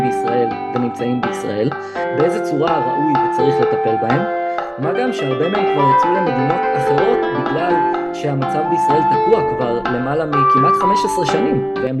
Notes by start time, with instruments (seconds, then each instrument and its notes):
Already playing: upright bass D2, kora G2 G3 F4 B4, flute G5
0.27 upright bass D2, calabash click
0.40 calabash click
0.51 upright bass G1, kora B3, calabash thump, calabash click
0.76 calabash click
0.99 upright bass D2, kora E5, calabash click
1.23 upright bass G1, kora G3 G4, calabash thump, calabash click
1.36 calabash click
1.71 kora G4, calabash click
1.95 kora F3, flute F5, calabash thump
2.20 calabash click
2.31 calabash click
2.67 kora F4, flute A5, calabash thump, calabash click
3.15 kora F4, calabash click
3.39 kora A4, flute G5, calabash thump
3.63 calabash click
3.74 calabash click
3.87 kora F4
4.10 kora F4 C5, flute F5, calabash thump, calabash click
4.58 flute D5, calabash click
4.82 kora G2, calabash thump
4.95 kora G5
5.07 kora F5
5.19 kora E5, calabash click
5.31 kora D5
5.43 kora E5
5.54 kora G3 F5, flute G5, calabash thump, calabash click
5.67 kora E5
5.78 kora D5, flute B5
5.91 kora C5
6.02 kora B4, flute A5, calabash click
6.15 kora C5
6.26 kora B3 B4, flute G5, calabash thump
6.38 kora A4
6.50 kora B4, calabash click
6.62 kora C5, calabash click
6.75 kora B4
6.87 kora A4
6.98 kora G3 G4, calabash thump, calabash click
7.11 kora F4
7.23 kora E4
7.35 kora D4
7.46 kora E4, calabash click
7.58 kora F4
7.68 upright bass F1, kora F3, flute A5, calabash thump
7.93 flute F5, calabash click
8.06 calabash click
8.41 upright bass C2, kora F4, flute G5, calabash thump, calabash click
8.65 flute A5
8.89 upright bass C2, kora F4, calabash click
9.13 upright bass F1, kora A4, calabash thump
9.50 calabash click
9.61 upright bass C2, kora F4
9.85 upright bass F1, kora F4 C5, calabash thump, calabash click
10.32 kora G4, flute D6, calabash click
10.57 upright bass G1, kora G2, calabash thump, calabash click
10.81 flute B5, calabash click
10.93 calabash click
11.05 flute A5
11.28 upright bass D2, kora G3, flute G5, calabash thump, calabash click
11.76 upright bass D2, kora G4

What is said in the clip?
בישראל ונמצאים בישראל באיזה צורה ראוי וצריך לטפל בהם מה גם שהרבה מהם כבר יצאו למדינות אחרות בגלל שהמצב בישראל תקוע כבר למעלה מכמעט 15 שנים והם